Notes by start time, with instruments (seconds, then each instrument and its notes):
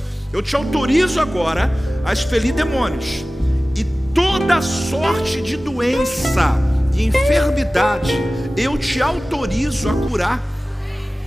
0.58 grand piano A3
0.63 grand piano C4 D4
0.69 grand piano G4
1.55 upright bass C2, grand piano A4
1.86 grand piano C5
2.16 grand piano D5
2.43 grand piano A#3 D4
2.50 grand piano E4 G4
3.40 upright bass C2
4.30 upright bass F2, grand piano A3 C4 E4
4.35 grand piano G4
4.41 hollow-body jazz guitar G4
5.04 hollow-body jazz guitar A4
5.69 hollow-body jazz guitar G4
5.93 hollow-body jazz guitar C5
6.18 upright bass C2, grand piano C4 D4 F4
6.25 hollow-body jazz guitar E5
7.14 hollow-body jazz guitar D5
7.72 muted upright bass stroke
7.77 hollow-body jazz guitar C5
8.02 upright bass A#1, grand piano C4 C#4 F4 G#4
8.09 hollow-body jazz guitar A#4
8.96 grand piano A#4
9.42 grand piano C5
9.82 grand piano A#3 C#4
9.86 upright bass D#2, grand piano E4
9.93 grand piano G4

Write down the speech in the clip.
Eu te autorizo agora a expelir demônios. E toda sorte de doença e enfermidade, eu te autorizo a curar